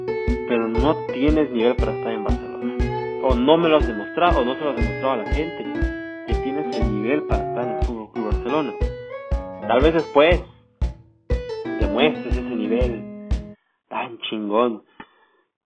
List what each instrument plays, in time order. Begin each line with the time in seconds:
Already playing: steel-string acoustic guitar B2 F#4
0.08 steel-string acoustic guitar A4
0.27 steel-string acoustic guitar B3, kick
0.62 steel-string acoustic guitar A4
0.75 steel-string acoustic guitar A4, kick
0.79 steel-string acoustic guitar B2
1.09 steel-string acoustic guitar B4
1.28 steel-string acoustic guitar B3, kick
1.60 steel-string acoustic guitar A4
1.78 steel-string acoustic guitar B2 G4, kick
2.28 steel-string acoustic guitar B3 F#4, kick
2.62 steel-string acoustic guitar B3
2.80 steel-string acoustic guitar B2 G#4, kick
2.93 steel-string acoustic guitar A4
3.30 steel-string acoustic guitar B3, kick
3.63 steel-string acoustic guitar F#4
3.80 steel-string acoustic guitar E2 E4, kick
4.26 steel-string acoustic guitar E3 E4
4.31 kick
4.62 steel-string acoustic guitar D4
4.77 steel-string acoustic guitar B2 G#4, kick
5.26 steel-string acoustic guitar G#4
5.31 steel-string acoustic guitar E3, kick
5.65 steel-string acoustic guitar D4
5.75 steel-string acoustic guitar E4
5.81 steel-string acoustic guitar E2, kick
6.28 steel-string acoustic guitar E3 G4, kick
6.64 steel-string acoustic guitar B3
6.72 steel-string acoustic guitar D4
6.80 steel-string acoustic guitar B2 F#4, kick
7.29 steel-string acoustic guitar C#3, kick
7.62 steel-string acoustic guitar D#3
7.79 steel-string acoustic guitar E2, kick
8.16 steel-string acoustic guitar F#4
8.30 steel-string acoustic guitar E3, kick
8.49 steel-string acoustic guitar G#4
8.80 steel-string acoustic guitar B2 B4, kick
9.12 steel-string acoustic guitar C#5
9.31 steel-string acoustic guitar F#2, kick
9.62 steel-string acoustic guitar G#2
9.80 steel-string acoustic guitar A2 B4, kick
9.98 steel-string acoustic guitar A4
10.30 steel-string acoustic guitar E3, kick
10.82 steel-string acoustic guitar E3, kick
11.30 steel-string acoustic guitar E3 B4, kick
11.49 steel-string acoustic guitar A4
11.64 steel-string acoustic guitar E4 G4
11.79 steel-string acoustic guitar E2 D4, kick
11.98 steel-string acoustic guitar B3
12.15 steel-string acoustic guitar B3
12.29 steel-string acoustic guitar E3, kick
12.64 steel-string acoustic guitar G#3
12.79 steel-string acoustic guitar B2, kick
13.31 steel-string acoustic guitar E3, kick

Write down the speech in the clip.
pero no tienes nivel para estar en Barcelona. O no me lo has demostrado, o no se lo has demostrado a la gente, que tienes el nivel para estar en el Fútbol Club Barcelona. Tal vez después demuestres ese nivel tan chingón.